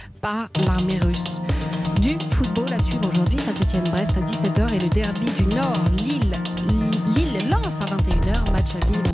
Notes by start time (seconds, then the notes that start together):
0.55 D#3, closed hi-hat
0.59 closed hi-hat
0.63 D#3, kick, closed hi-hat
0.67 closed hi-hat
0.74 closed hi-hat
0.78 closed hi-hat
0.90 closed hi-hat
1.02 A#3, kick, closed hi-hat
1.14 F3, closed hi-hat
1.26 closed hi-hat
1.49 D#4, kick, snare, closed hi-hat
1.61 D#3, closed hi-hat
1.73 D#3, closed hi-hat
1.85 D#3, closed hi-hat
1.96 D#3, kick, closed hi-hat
2.08 closed hi-hat
2.20 closed hi-hat
2.32 A#3, kick, closed hi-hat
2.44 F3, closed hi-hat
2.56 closed hi-hat
2.67 closed hi-hat
2.79 D#4, kick, closed hi-hat
2.91 D#3, closed hi-hat
3.03 D#3, closed hi-hat
3.15 D#3, closed hi-hat
3.26 D#3, kick, closed hi-hat
3.38 snare, closed hi-hat
3.56 closed hi-hat
3.62 A3, kick, closed hi-hat
3.74 E3, closed hi-hat
3.85 closed hi-hat
3.97 closed hi-hat
4.09 D#4, kick, closed hi-hat
4.21 D#3
4.33 D#3, closed hi-hat
4.45 D#3, closed hi-hat
4.56 D#3, kick
4.68 closed hi-hat
4.80 closed hi-hat
4.92 A#3, kick, closed hi-hat
5.04 F3, closed hi-hat
5.15 closed hi-hat
5.27 snare, closed hi-hat
5.39 D#4, kick, closed hi-hat
5.51 D#3, closed hi-hat
5.63 D#3, closed hi-hat
5.75 D#3, closed hi-hat
5.86 D#3, kick, closed hi-hat
5.98 closed hi-hat
6.10 closed hi-hat
6.22 A#3, kick, closed hi-hat
6.34 F3, closed hi-hat
6.45 closed hi-hat
6.57 closed hi-hat
6.69 D#4, kick, closed hi-hat
6.81 D#3
6.93 D#3, closed hi-hat
7.04 D#3
7.16 D#3, kick, snare, closed hi-hat
7.22 closed hi-hat
7.40 closed hi-hat
7.52 D#3, kick, closed hi-hat
7.63 D#3, closed hi-hat
7.81 closed hi-hat
7.87 closed hi-hat
7.99 D#4, kick, closed hi-hat
8.11 D#1 A#2, closed hi-hat
8.22 D#3, kick, cross-stick, closed hi-hat
8.34 D#3, closed hi-hat
8.46 D#1 D#3, closed hi-hat
8.58 kick, closed hi-hat
8.70 closed hi-hat
8.82 A#1 A#3, cross-stick, closed hi-hat
8.93 F3, closed hi-hat
9.05 kick, snare, closed hi-hat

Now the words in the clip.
par l'armée russe. Du football à suivre aujourd'hui, Saint-Etienne-Brest à 17h et le derby du Nord, Lille, lance à 21h, match à vivre